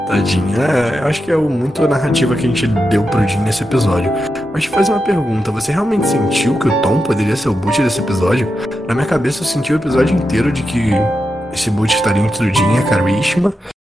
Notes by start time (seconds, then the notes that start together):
Already playing: G2 D3 B3 E4 B4 E5 G5 A5
0.12 G2 D3 B3 F4
1.10 G4
1.42 B4
1.76 G4 D5 E5
2.08 C2 C3 E3 B3
2.76 A4 F5
3.07 B4 G5
3.70 D3 C4 E4
4.04 G4 E5
4.73 B4 G5
5.97 A2 G3 A#3
6.02 C#3 A#4 G5
6.70 C#5 A5
7.67 D5 A#5
7.96 G3 A3
8.46 A4
8.95 G4
9.44 E4
9.89 D2 C3 F3
9.94 C4
10.92 C5 G5
11.89 C5 A5
12.54 C3 E3 D4 B5
12.58 D5
12.85 C5 A5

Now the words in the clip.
Tadinho, é, acho que é muito a narrativa que a gente deu pro Jim nesse episódio. Mas te fazer uma pergunta, você realmente sentiu que o Tom poderia ser o boot desse episódio? Na minha cabeça eu senti o episódio inteiro de que esse boot estaria entre o Jim e a Karishma,